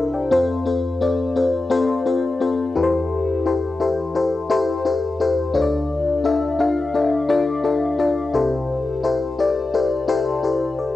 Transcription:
fm electric piano
Already playing: C2 C3 D4 E4 G4 A4 A#4 C5 E5
0.14 D5 G5
0.31 F2 C4 F4 A4 C5
0.66 C4 F4 A4 C5
1.01 C4 F4 A4 D5
1.36 C4 F4 A4 C5
1.70 C4 F4 A4 C5
2.06 C4 F4 A4 C5
2.40 C4 F4 A4 C5
2.75 E2 E3 E4 G4 A4 B4
2.83 C5
3.46 E4 G4 A4 C5
3.80 E4 G4 A4 C5
4.15 E4 G4 A4 C5
4.50 E4 G4 A4 C5
4.85 E4 G4 A4 C5
5.20 E4 G4 A4 C5
5.54 D2 D3 D4 F4 A4 C#5
5.62 D5
6.24 D4 F4 A4 E5
6.59 D4 F4 A4 F5
6.94 D4 F4 A4 D5
7.29 D4 F4 A4 D5
7.64 D4 F4 A4 D5
7.99 D4 F4 A4 D5
8.34 C2 C3 E4 G4 A4 C5
9.03 E4 G4 A4 C5
9.39 E4 G4 A4 D5
9.74 E4 G4 A4 C5
10.08 E4 G4 A4 C5
10.43 E4 G4 A4 C5
10.79 A4 D5

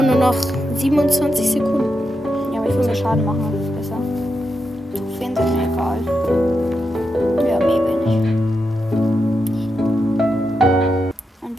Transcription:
felt piano
Already playing: D3 F#3 A3 F#5 A5
0.11 F#2 A4 C#5
0.54 C#3
0.95 F#3 D5
1.38 A3
1.60 C#5
1.80 A4
2.24 C#4 C#5
2.65 G2 D4 B4
3.11 D3
3.53 G3
3.96 B3
4.93 G3
5.36 E2 G4 E5
6.07 C#5
6.28 G3 B3 E4 B4
6.95 A4
7.15 B4
7.19 G3 B3 E4
7.38 D5
7.61 E4 C#5
8.05 A2
8.92 A3 C#4 E4
9.78 A3 C#4 E4
10.19 E5
10.61 F#2 A#4 F#5

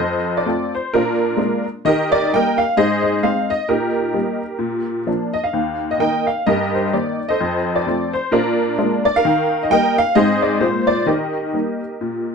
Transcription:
honky-tonk piano
Already playing: A4 C5 D#5
0.00 F2
0.37 D5
0.46 A3 C4 F4
0.75 C5
0.94 A#2 D4 F4 A#4
1.37 G#3 A#3 D4
1.85 D#3 G4 A#4 D#5
2.12 D5
2.34 G3 A#3 D#4 A#4 D#5 G5
2.58 F5
2.77 G#2 G#4 C5 D#5
3.02 D#5
3.23 G#3 C4 D#4 F5
3.50 D#5
3.68 A#2 D#4 G4 A#4
4.14 G3 A#3 D#4
4.59 A#2
5.07 F3 A#3 D4
5.33 D#5
5.44 F5
5.53 D#2
5.91 D#5
5.99 D#3 A#3 D#4 A#4 D#5 G5
6.27 F5
6.46 G2 G4 A#4 D#5
6.74 C5
6.93 D#3 A#3 D#4 D5
7.29 A4 C5 D#5
7.41 F2
7.76 D5
7.87 F3 A3 C4
8.13 C5
8.31 A#2 D4 F4 A#4
8.79 G#3 A#3 D4
9.05 D5
9.16 A#4 F5
9.25 D#3
9.63 D#5
9.70 G3 A#3 D#4 A#4 D#5 G5
9.98 F5
10.15 G#2 G#3 C4 D#4 G#4 C5 D#5
10.42 D5
10.60 A#2 G#3 A#3 F4 C5
10.87 D5
11.06 D#3 G4 A#4 D#5
11.53 G3 A#3 D#4
12.01 A#2

